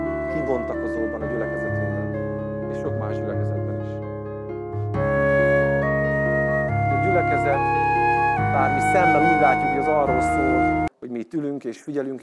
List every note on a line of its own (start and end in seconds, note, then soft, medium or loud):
0.00 1.24 D2 soft
0.00 0.95 D4 soft
0.00 0.72 E4 soft
0.00 0.75 E5 medium
0.05 0.49 F#4 soft
0.28 2.13 C5 soft
0.50 1.24 F#4 soft
0.74 1.24 E4 soft
0.74 1.20 D5 medium
0.96 1.24 D4 soft
1.20 4.93 C#2 soft
1.20 2.15 D5 medium
1.44 2.61 F4 soft
1.67 2.85 G#2 soft
1.91 2.37 G#4 soft
2.14 4.01 C5 soft
2.14 4.49 C#5 soft
2.38 3.79 G#4 soft
2.62 3.08 F4 soft
2.86 3.32 G#2 soft
3.09 3.55 F4 soft
3.33 4.71 G#2 soft
3.56 4.48 F4 soft
3.80 4.24 G#4 soft
4.02 4.99 C5 soft
4.25 8.15 G#4 soft
4.49 5.37 F4 soft
4.72 4.99 G#2 soft
4.94 8.39 C#2 medium
4.94 5.84 C#5 loud
5.16 6.46 C#4 medium
5.39 6.24 F4 medium
5.60 6.03 A#4 medium
5.81 7.52 C#5 medium
5.81 6.70 D#5 medium
6.04 7.31 A#4 medium
6.25 7.10 F4 medium
6.47 6.88 C#4 medium
6.68 8.39 G#2 medium
6.68 7.55 F5 loud
6.90 8.15 C#4 medium
7.11 7.94 F4 medium
7.32 7.74 A#4 medium
7.53 8.40 C#5 medium
7.53 8.38 G#5 loud
7.75 8.99 A#4 medium
7.95 8.78 F4 medium
8.16 8.40 C#4 soft
8.37 10.88 G#1 medium
8.37 10.05 F#5 loud
8.58 9.84 D#4 soft
8.79 9.62 F4 medium
9.00 9.40 A#4 medium
9.21 10.87 C5 medium
9.42 10.68 A#4 medium
9.63 10.48 F4 medium
9.85 10.27 D#4 soft
10.06 10.88 D#2 medium
10.06 10.88 F5 loud
10.28 10.88 D#4 medium
10.49 10.88 F4 medium
10.69 10.88 A#4 medium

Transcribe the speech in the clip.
kibontakozóban a gyülekezetünkben. És sok más gyülekezetben is. És ez a gyülekezet, bár mi szemmel úgy látjuk, hogy az arról szól, hogy mi itt ülünk, és figyelünk,